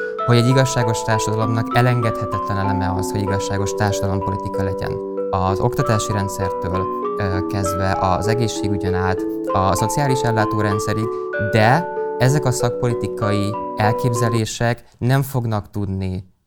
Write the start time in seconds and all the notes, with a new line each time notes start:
Already playing: A3 E4 A4 B4
0.19 E5 E6
0.51 B5
0.81 B4 A5
1.12 A4 B5
1.42 F#3 C4 D4 C5 D6
1.71 F#4 E6
2.03 D5 D6
2.32 C6
2.64 C4 A5
2.96 F#4
3.27 G3 B4 B5
3.59 G4
3.90 D5
4.21 B5
4.54 B4
4.86 G4
5.17 F#3 B3 D4 B4
5.49 F#4
5.79 D5 D6
5.85 E6
5.93 D6
6.11 B5
6.41 B4 B5
6.72 F#4 C6
7.03 E3 G#4 D6
7.33 E4
7.64 D5 E6
7.94 G#5
8.24 G#4
8.56 E4
8.86 C4 A4
9.18 E4
9.47 C5 C6
9.79 A5
10.09 A4 A5
10.40 E4 C6
10.71 F#3 D4 A4 D6
11.03 F#4
11.33 D5 F#6
11.65 A5
11.96 A4
12.28 F#4
12.60 B3 B4
12.90 F#4
13.22 D5 D6
13.54 B5
13.84 B4 B5
14.15 F#4 C6